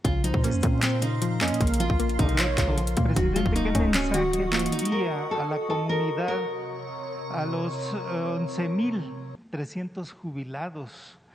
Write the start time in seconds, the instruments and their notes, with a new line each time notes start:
0.04 808-style bass A#1, synth pluck C#3, nylon-string guitar F4, ambient pad A#4 F5 C6, kick, closed hi-hat
0.24 808-style bass C2, synth pluck F3, nylon-string guitar D#4, soft synth lead C5, closed hi-hat
0.34 808-style bass A#2, kick
0.44 synth pluck A#3, nylon-string guitar C#4, closed hi-hat
0.53 808-style bass F2
0.63 808-style bass A#2, synth pluck C4, kick, closed hi-hat
0.82 nylon-string guitar C4, clap, closed hi-hat
1.02 synth pluck C#3, nylon-string guitar D#4, closed hi-hat
1.22 synth pluck F3, closed hi-hat
1.41 808-style bass F2, synth pluck A#3, nylon-string guitar C#4, soft synth lead D#5, clap, closed hi-hat
1.48 808-style bass A#2, closed hi-hat
1.54 closed hi-hat
1.61 808-style bass A#1, synth pluck C#3, nylon-string guitar A#3, kick, closed hi-hat
1.67 closed hi-hat
1.74 closed hi-hat
1.80 synth pluck F3, nylon-string guitar F4, closed hi-hat
1.90 808-style bass A#1, kick
1.99 synth pluck A#3, closed hi-hat
2.09 closed hi-hat
2.19 808-style bass A#1, synth pluck C3, nylon-string guitar D#4, kick, closed hi-hat
2.29 closed hi-hat
2.38 soft synth lead C#5, clap, closed hi-hat
2.57 808-style bass A#1, synth pluck C#3, nylon-string guitar F4, kick, clap, closed hi-hat
2.77 synth pluck F3, closed hi-hat
2.87 closed hi-hat
2.97 808-style bass A#2, synth pluck A#3, kick, closed hi-hat
3.16 808-style bass D#1, synth pluck D#3, nylon-string guitar F#4, ambient pad F#4 D#5 C#6, kick, closed hi-hat
3.36 808-style bass F#1, synth pluck F#3, nylon-string guitar F4, closed hi-hat
3.46 808-style bass D#1, kick
3.55 synth pluck A#3, nylon-string guitar D#4, closed hi-hat
3.75 808-style bass C#1, synth pluck C#4, kick, closed hi-hat
3.94 nylon-string guitar C#4, clap, closed hi-hat
4.14 synth pluck D#3, nylon-string guitar F#4, closed hi-hat
4.33 synth pluck F#3, closed hi-hat
4.52 synth pluck A#3, nylon-string guitar F4, clap, closed hi-hat
4.59 closed hi-hat
4.66 closed hi-hat
4.72 nylon-string guitar D#4, closed hi-hat
4.79 closed hi-hat
4.85 closed hi-hat
4.92 nylon-string guitar A#4
5.31 nylon-string guitar A4
5.70 nylon-string guitar A4
5.89 nylon-string guitar A#4
6.28 ambient pad C3 A#4 C#5, nylon-string guitar A#4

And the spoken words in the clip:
esta parte. Correcto. Presidente, ¿qué mensaje le envía a la comunidad, a los 11.300 jubilados